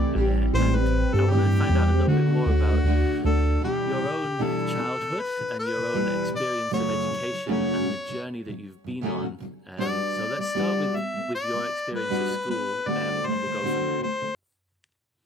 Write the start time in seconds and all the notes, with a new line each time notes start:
Already playing: C3 E3 A3 E4 G4 D5
0.15 A1 E3 G3 C4 G4
0.54 A1 A2 E3 G3 C4 G4 C5
0.74 G3 C4 G4 B4
1.13 G2 G3 C4 G4 A4
1.30 A2 E3 G3 C4 G4
1.69 E2 E3 G3 C4 G4
1.90 G3 C4 G4
2.07 D3 A3 D4 F#4
2.29 A3 D4 F#4
2.46 D2 D3 A3 D4 F#4
2.68 A3 D4 F#4
2.84 D2 D3 A3 D4 F#4
3.23 D2 D3 A3 D4 F#4 A4
3.61 E2 B2 E3 G3 D4 E4 G4
4.00 E2 B2 E3
4.21 E2 B2 E3
4.38 E2 B2 E3 G3 D4 E4
4.42 A4
4.77 E2 B2 E3
4.98 E2 B2 E3
5.20 B4
5.37 E2 B2 E3
5.59 B4
5.75 E2 B2 E3
5.93 E2 B2 E3 G3 D4 E4
6.32 E2 B2 E3
6.36 D5
6.71 F#2 C#3 F#3 A3 C#4 F#4 C#5
7.09 F#2 C#3 F#3
7.29 F#2 C#3 F#3
7.46 F#2 C#3 F#3 A3 C#4 F#4
7.51 C#5
7.86 F#2 C#3 F#3
8.06 F#2 C#3 F#3
8.46 F#2 C#3
8.50 F#3
8.84 F#2 C#3 F#3
9.01 F#2 C#3 F#3 A3 C#4 F#4
9.22 F#2 C#3
9.26 F#3
9.39 F#2 C#3 F#3
9.77 G3 B3 D4 F#4 D5
10.16 G3 B3
10.37 G3 B3 D5
10.54 G3 B3 D4 F#4
10.94 G3 B3 E5
11.13 G3 B3
11.35 D5
11.54 G3 B3
11.91 G3 B3
11.95 B4
12.09 G3 B3 D4 F#4
12.30 G3 B3
12.46 G3 B3
12.50 B4
12.86 D3 A3 C4 F#4 D5
13.24 D3 A3 C5
13.46 D3 A3
13.62 D3 A3 C4 F#4
14.00 D3 A3 C5
14.22 D3 A3